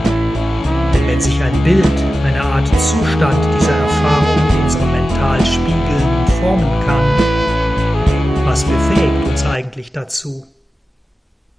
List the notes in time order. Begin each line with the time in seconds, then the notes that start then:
Already playing: A2 E3 A3
0.04 A1 A2 E3 A3 E4, snare, closed hi-hat
0.35 A1 A2 E3 C#4 E4, closed hi-hat
0.64 C2 E3 E4, closed hi-hat
0.93 C#2 C#3 E3 G#3, kick, closed hi-hat
1.23 C#2 C#3 E3, closed hi-hat
1.52 C#2 C#3 E3 G#3, closed hi-hat
1.81 C#2 C#3 E3 G#3 E4, snare, closed hi-hat
2.12 C#2 C#3 E3 C#4, closed hi-hat
2.42 C#2 C#3, closed hi-hat
2.71 D#2 D#3 G#3 B3, kick, closed hi-hat
3.01 D#2 D#3 G#3 G#4, closed hi-hat
3.31 D#2 D#3 G#3, closed hi-hat
3.60 D#2 D#3 G#3 B3 D#4, snare, closed hi-hat
3.90 D#2 D#3 G#3 B3, closed hi-hat
4.20 D#2 D#3, snare
4.36 snare
4.49 E1 E2 B2 E3, kick, closed hi-hat, splash
4.79 E1 E2 B2 E3 F#4, closed hi-hat
5.09 E1 E2 B2 G#3 E4, closed hi-hat
5.39 E1 E2 B2 E3 E4, snare, closed hi-hat
5.68 E1 E2 B2 B3 E4, closed hi-hat
5.98 B1 E3 E4, closed hi-hat
6.28 A1 A2 E3 A3, kick, closed hi-hat
6.57 A1 A2 E3, closed hi-hat
6.61 B4
6.86 A1 A2 E3 A3, closed hi-hat
7.17 A1 A2 E3 A3 E4, snare, closed hi-hat
7.46 A1 A2 E3 C#4, closed hi-hat
7.77 A1 E3, closed hi-hat
7.94 G#4
8.06 C#2 C#3 E3 G#3, kick, closed hi-hat
8.25 F#4
8.36 C#2 C#3 E3, closed hi-hat
8.65 C#2 C#3 E3 G#3, closed hi-hat
8.69 E4
8.95 C#2 C#3 E3 G#3 E4, snare, closed hi-hat
9.25 C#2 C#3 E3 C#4, closed hi-hat